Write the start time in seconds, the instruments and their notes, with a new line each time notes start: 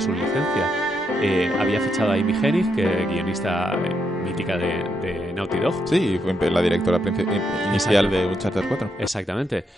Already playing: upright piano F2 C3 A3 C4 F4 G4, cello A3
0.20 upright piano A3 C4 F4 G4, cello D4
1.08 upright piano A3 C4 F4 G4, cello C4
1.53 upright piano C2 G2 C4 D4 E4 G4
1.97 cello A3
2.84 cello G3, upright piano C4 D4 E4 G4
3.72 upright piano F2 C3 A3 C4 F4 G4, cello F3
4.61 upright piano A3 C4 F4 G4
5.49 upright piano F2 C3 A3 F4 G4
6.39 upright piano A3 F4 G4, cello A3
7.27 upright piano A3 F4 G4, cello D4
8.15 upright piano A3 F4 A4
8.61 cello C4
9.02 upright piano A#2 F3 C4 C#4 A#4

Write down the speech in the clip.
su licencia. Eh, había fichado a Amy Hennig, que guionista eh, mítica de, de Naughty Dog. Sí, fue la directora inicial Exacto. de Uncharted 4. Exactamente.